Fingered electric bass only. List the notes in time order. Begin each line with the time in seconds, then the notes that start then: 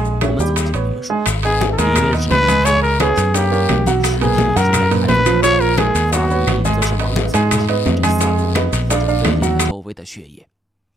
Already playing: A#1
0.39 D#2
0.74 A1
1.26 G#1
1.78 D#2
2.30 C#2
3.17 F#2
3.70 B1
4.56 F#2
5.09 A#1
5.95 D#2
6.47 G#1
7.34 G#2
7.86 F2
8.73 A#1
9.25 D#2